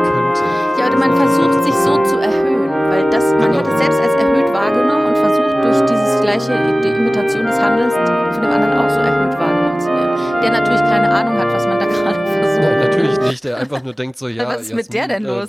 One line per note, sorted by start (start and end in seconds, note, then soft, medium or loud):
0.00 0.61 G#4 medium
0.00 2.14 C5 medium
0.27 0.56 D#2 medium
0.27 0.57 D#3 medium
0.27 0.47 F4 medium
0.51 0.71 D#4 medium
0.75 0.95 G2 medium
0.75 0.95 G3 medium
0.75 1.57 C#4 medium
0.75 1.57 A#4 medium
0.98 1.19 F2 medium
0.98 1.19 F3 medium
1.23 1.43 D#2 medium
1.23 1.43 D#3 medium
1.46 1.67 F2 medium
1.46 1.67 F3 medium
1.70 2.01 G2 medium
1.70 2.01 G3 medium
1.70 2.01 F4 medium
1.70 2.54 G4 medium
2.20 2.50 F2 medium
2.20 2.50 F3 medium
2.20 2.40 D#4 medium
2.43 2.64 C#4 medium
2.68 2.89 D#2 medium
2.68 2.89 D#3 medium
2.68 3.50 D#4 medium
2.68 3.50 G4 medium
2.68 3.50 A#4 medium
2.93 3.13 C#2 medium
2.93 3.13 C#3 medium
3.16 3.37 D#2 medium
3.16 3.37 D#3 medium
3.40 3.61 F2 medium
3.40 3.61 F3 medium
3.63 3.93 D#2 medium
3.63 3.93 D#3 medium
3.63 3.93 A#3 medium
3.63 4.46 A#4 medium
3.63 4.46 C#5 medium
4.11 4.41 C#2 medium
4.11 4.41 C#3 medium
4.11 4.32 C#4 medium
4.35 4.55 F4 medium
4.59 4.80 C2 medium
4.59 4.80 C3 medium
4.59 5.41 D#4 medium
4.59 5.41 G#4 medium
4.59 6.22 D#5 medium
4.83 5.04 C#2 medium
4.83 5.03 C#3 medium
5.07 5.27 D#2 medium
5.07 5.27 D#3 medium
5.30 5.51 C#2 medium
5.30 5.51 C#3 medium
5.54 6.36 C2 medium
5.54 6.36 C3 medium
5.54 5.83 C#4 medium
5.54 5.83 G4 medium
6.01 6.22 C4 medium
6.01 6.31 G#4 medium
6.25 6.45 A#3 medium
6.49 6.69 D#2 medium
6.49 6.69 D#3 medium
6.49 6.79 D#4 medium
6.49 7.31 G4 medium
6.49 7.31 G5 medium
6.73 6.93 A#1 medium
6.73 6.93 A#2 medium
6.97 7.17 C2 medium
6.97 7.17 C3 medium
6.97 7.27 A#3 medium
7.21 7.41 D2 medium
7.21 7.41 D3 medium
7.44 7.74 D#2 medium
7.44 7.74 D#3 medium
7.44 7.74 C4 medium
7.44 8.27 A#4 medium
7.44 7.74 F5 medium
7.92 8.13 F2 medium
7.92 8.13 F3 medium
7.92 8.22 A#3 loud
7.92 8.22 D#5 medium
8.16 8.37 D#2 medium
8.16 8.37 D#3 medium
8.40 9.23 D2 medium
8.40 9.23 D3 medium
8.40 8.61 D4 medium
8.40 9.24 G#4 medium
8.40 9.23 F5 medium
8.65 8.86 C4 medium
8.90 9.10 A#3 medium
9.13 9.34 C4 medium
9.36 9.66 F2 medium
9.36 9.66 F3 medium
9.36 9.67 D4 medium
9.36 11.02 F4 medium
9.36 9.66 D5 medium
9.85 10.05 D2 medium
9.85 10.05 D3 medium
9.85 10.15 C4 medium
9.85 10.15 D#5 medium
10.08 10.29 C2 medium
10.08 10.29 C3 medium
10.32 11.15 D2 medium
10.32 11.15 D3 medium
10.32 10.53 A#3 medium
10.32 11.15 F5 medium
10.56 10.77 G#3 medium
10.80 11.01 A#3 medium
11.05 11.25 C4 medium
11.28 11.59 A#1 medium
11.28 11.58 A#2 medium
11.28 11.58 A#3 medium
11.28 12.11 F4 medium
11.28 12.94 D5 medium
11.77 11.97 D2 medium
11.77 11.97 D3 medium
11.77 12.07 G#3 medium
12.01 12.21 F2 medium
12.01 12.21 F3 medium
12.24 13.07 D#2 medium
12.24 13.07 D#3 medium
12.24 12.45 G3 medium
12.24 13.30 G4 medium
12.47 12.69 G#3 medium
12.73 12.94 A#3 medium
12.96 13.17 G#3 medium
13.20 13.30 D2 medium
13.20 13.30 D3 medium
13.20 13.30 G3 medium
13.20 13.30 D#5 medium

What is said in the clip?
könnte. Ja, oder man versucht sich so zu erhöhen, weil das, man genau. hat es selbst als erhöht wahrgenommen und versucht durch dieses gleiche, die Imitation des Handelns von dem anderen auch so erhöht wahrgenommen zu werden. Der natürlich keine Ahnung hat, was man da gerade versucht. Nein, natürlich ne? nicht, der einfach nur denkt so, ja, was ist mit der denn äh, los?